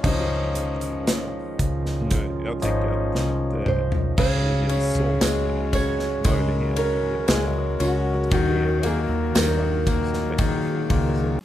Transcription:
0.03 C#2 D#3 F3 G#3 C#4 D#4 F4, kick, crash
0.55 closed hi-hat
0.81 closed hi-hat
1.07 snare, closed hi-hat
1.59 C#2, kick, closed hi-hat
1.86 snare
2.11 kick, closed hi-hat
2.62 G#1 F3 C#4 D#4, closed hi-hat
3.15 C2, snare
3.66 C2 C5, mid tom
3.92 floor tom
4.18 C#2 C#3 F#3 G#3 F#4 G#4 C#5, kick, crash, tambourine
4.69 C#4, ride, tambourine
4.95 C#2, ride
5.21 C#2 G#3, snare, ride, tambourine
5.73 C#4 C#5, kick, ride, tambourine
5.99 snare
6.24 C#2 G#3 A#4, kick, ride, tambourine
6.76 C#4 A#4, ride
7.28 C#2 G#3 G#4, snare, ride, tambourine
7.80 C#2 C#4 F#4, ride, tambourine
8.31 D#2 A#2 D#3 F#3 F#4, kick, ride, tambourine
8.83 A#3 G#4, ride, tambourine
9.09 D#2
9.35 D#2 D#3 A#4, snare, ride, tambourine
9.87 A#3, kick, ride, tambourine
10.13 snare
10.38 D#3 G#4, kick, ride, tambourine
10.90 C#2 A#2, kick, ride

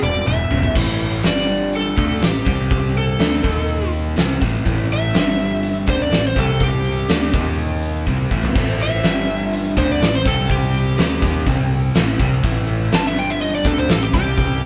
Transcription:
Already playing: E2 B2
0.02 E1 D5, high tom
0.15 high tom
0.26 E1 E2 C#3 E5, mid tom
0.51 E1 E2 C#3, floor tom
0.63 floor tom
0.75 A1 A2 E3 A3, kick, crash
1.00 open hi-hat
1.24 G1 G2 D3 G3, snare, open hi-hat
1.28 D5
1.48 open hi-hat
1.73 A4, open hi-hat
1.96 D2 D3 A3 D4, kick, open hi-hat
2.22 A1 A2 E3 G4, snare, open hi-hat
2.45 C2 C3 G3 C4, kick, open hi-hat
2.71 kick, open hi-hat
2.95 A4, open hi-hat
3.19 D2 D3 A3 D4, snare, open hi-hat
3.43 D#2 D#3 A#3 D#4, kick, open hi-hat
3.69 open hi-hat
3.93 open hi-hat
4.16 C2 C3 G3 C4, snare, open hi-hat
4.40 A1 A2 E3 A3, kick, open hi-hat
4.65 A1 A2 E3 A3, kick, open hi-hat
4.91 E5, open hi-hat
5.14 G1 G2 D3 G3, snare, open hi-hat
5.39 open hi-hat
5.63 open hi-hat
5.87 D2 D3 A3 D4 C5, kick, open hi-hat
6.02 D5
6.12 A1 A2 E3, snare, open hi-hat
6.27 C5
6.36 C2 C3 G3 C4 A4, kick, open hi-hat
6.60 G4, kick, open hi-hat
6.85 open hi-hat
7.09 D2 D3 A3 D4, snare, open hi-hat
7.34 D#2 D#3 A#3 D#4, kick, open hi-hat
7.58 open hi-hat
7.83 open hi-hat
8.06 C2 C3 G3 C4, kick
8.31 A1 A2 E3 A3, kick
8.43 floor tom
8.55 A1 A2 E3 A3, kick, open hi-hat, crash
8.80 E5, open hi-hat
9.03 G1 G2 D3 G3, snare, open hi-hat
9.28 open hi-hat
9.53 open hi-hat
9.77 D2 D3 A3 D4 C5, kick, open hi-hat
9.92 D5
10.01 A1 A2 E3, snare, open hi-hat
10.15 C5
10.25 C2 C3 G3 C4 A4, kick, open hi-hat
10.50 G4, kick, open hi-hat
10.74 open hi-hat
10.98 D2 D3 A3 D4, snare, open hi-hat
11.22 D#2 D#3 A#3 D#4, kick, open hi-hat
11.47 C2 C3 G3 C4, kick, open hi-hat
11.71 open hi-hat
11.95 A1 A2 E3 A3, snare, open hi-hat
12.19 C2 C3 G3 C4, kick, open hi-hat
12.43 A1 A2 E3 A3, kick, open hi-hat
12.68 open hi-hat
12.92 G1 G2 D3 G3 A5, snare, open hi-hat
13.07 E5
13.16 G5, open hi-hat
13.30 E5
13.40 D#5, open hi-hat
13.55 D5
13.65 D2 D3 A3 D4 A4, kick, open hi-hat
13.78 C5
13.89 A1 A2 E3 A4, snare, open hi-hat
14.03 G4
14.13 C2 C3 G3 C4 G4, kick, open hi-hat
14.38 kick, open hi-hat
14.62 open hi-hat

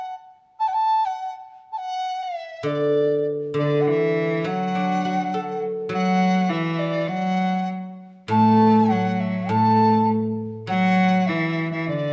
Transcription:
Already playing: F#5
0.59 A5
0.68 F#5
0.73 A5
1.05 F#5
1.72 A5
1.77 F#5
2.23 E5
2.63 D3 D5
3.54 D3
3.59 D5
3.81 F#5
3.87 E3 E5
4.44 F#3 F#5
4.75 D4
5.05 F#4
5.34 A4
5.89 F#3
5.94 F#5
6.49 E3 E5
6.79 D5
7.08 F#3 F#5
8.28 A2 A3 A5
8.90 F#3 F#5
9.20 E5
9.49 A2 A3 A5
10.67 F#3 F#5
11.27 E3 E5
11.71 E3 E5
11.88 D3 D5

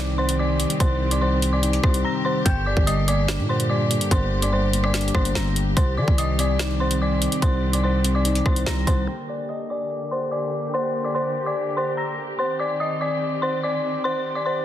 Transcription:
Already playing: C2 C3 D#3 G3 C4 D#4 G4 D5 D6
0.18 C4 C5 C6
0.29 closed hi-hat
0.38 G3 D5 D6
0.60 closed hi-hat
0.70 closed hi-hat
0.80 C2 C3 C5 C6, kick, closed hi-hat
1.01 D#3
1.11 D5 D6, closed hi-hat
1.21 G3 C5 C6
1.42 C4, closed hi-hat
1.53 D5 D6
1.63 D#4, closed hi-hat
1.73 closed hi-hat
1.83 C2 C4 C5 C6, kick, cross-stick
1.94 closed hi-hat
2.04 G3 A#5 A#6
2.25 C5 C6
2.45 G1 G2 D3 A#3 G5 G6, kick, closed hi-hat
2.66 D3 D5 D6
2.77 G1, kick
2.87 G3 D#5 D#6, closed hi-hat
3.08 A#3 D5 D6, closed hi-hat
3.28 D4, snare, closed hi-hat
3.39 A#2
3.49 A#3 C5 C6
3.60 closed hi-hat
3.70 G3 D5 D6
3.91 closed hi-hat
4.01 closed hi-hat
4.11 G1 G2 C5 C6, kick, closed hi-hat
4.32 D3
4.42 D5 D6, closed hi-hat
4.52 G3 C5 C6
4.73 A#3, closed hi-hat
4.84 D5 D6, cross-stick
4.94 D4, snare, closed hi-hat
5.01 closed hi-hat
5.08 closed hi-hat
5.15 G1 A#3 C5 C6, kick, cross-stick
5.25 closed hi-hat
5.35 G1 G3 A#5 A#6, snare
5.56 closed hi-hat
5.77 C2 C3 D#3 C4 C5 C6, kick, closed hi-hat
5.97 D#3 D5 D6
6.08 C2, kick
6.18 G3 D#5 D#6, closed hi-hat
6.39 C4 D5 D6, closed hi-hat
6.59 D#4, snare, closed hi-hat
6.80 C4 C5 C6
6.91 closed hi-hat
7.00 G3 D5 D6
7.22 closed hi-hat
7.32 closed hi-hat
7.42 C2 C3 C5 C6, kick, closed hi-hat
7.63 D#3
7.73 D5 D6, closed hi-hat
7.84 G3 C5 C6
8.04 C4, closed hi-hat
8.15 D5 D6
8.25 D#4, closed hi-hat
8.35 closed hi-hat
8.46 C2 C5 C6, kick, cross-stick
8.56 closed hi-hat
8.66 C2 G3 A#5 A#6, snare
8.87 C2 C5 C6, kick, closed hi-hat
9.07 D3 A#3 G4 G5 G6
9.29 D5 D6
9.49 D#5 D#6
9.70 D5 D6
10.11 C5 C6
10.31 D5 D6
10.74 C5 C6
11.04 D5 D6
11.14 C5 C6
11.46 D5 D6
11.77 C5 C6
11.97 A#5 A#6
12.39 D#3 C4 C5 C6
12.59 D5 D6
12.80 D#5 D#6
13.01 D5 D6
13.42 C5 C6
13.63 D5 D6
14.04 C5 C6
14.35 D5 D6
14.46 C5 C6

